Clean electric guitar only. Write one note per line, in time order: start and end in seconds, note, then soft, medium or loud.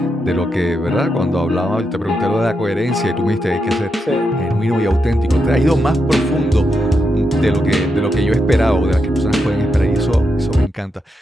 0.00 0.28 C#3 medium
0.00 0.28 F3 medium
0.00 0.29 B3 medium
0.00 0.27 D#4 medium
0.28 0.86 F3 medium
0.28 0.87 B3 medium
0.28 0.87 D#4 medium
0.86 1.49 C#3 medium
0.86 1.49 F3 medium
0.86 1.49 B3 medium
0.86 1.47 D#4 medium
1.48 2.05 F3 medium
1.48 2.07 B3 medium
1.48 2.07 D#4 medium
2.06 2.87 F3 medium
2.06 2.87 A#3 medium
2.06 2.89 F4 medium
2.06 2.91 G#4 medium
2.87 3.51 F3 medium
2.87 3.51 A#3 medium
2.87 3.50 F4 medium
2.87 3.49 G#4 medium
3.50 4.09 A#3 medium
3.50 4.10 F4 medium
3.50 4.09 G#4 medium
4.09 4.72 F3 medium
4.09 4.72 A#3 medium
4.09 4.71 F4 medium
4.09 4.70 G#4 medium
4.71 5.31 A#3 medium
4.71 5.31 F4 medium
4.71 5.30 G#4 medium
5.29 6.08 C#3 medium
5.29 6.10 F3 medium
5.29 6.11 C4 medium
5.29 6.13 D#4 medium
6.10 6.73 C#3 medium
6.10 6.74 F3 medium
6.10 6.72 C4 medium
6.10 6.70 D#4 medium
6.71 7.31 F3 medium
6.71 7.32 C4 medium
6.71 7.31 D#4 medium
7.32 7.95 C#3 medium
7.32 7.95 F3 medium
7.32 7.95 C4 medium
7.32 7.94 D#4 medium
7.95 8.51 F3 medium
7.95 8.53 C4 medium
7.95 8.53 D#4 medium
8.51 9.31 C#3 medium
8.51 9.32 F3 medium
8.51 9.33 C4 medium
8.51 9.35 D#4 medium
9.32 9.96 C#3 medium
9.32 9.96 F3 medium
9.32 9.96 C4 medium
9.32 9.94 D#4 medium
9.95 10.53 F3 medium
9.95 10.54 C4 medium
9.95 10.54 D#4 medium
10.53 10.68 C#3 medium
10.53 10.68 F3 medium
10.53 10.68 C4 medium
10.53 10.68 D#4 medium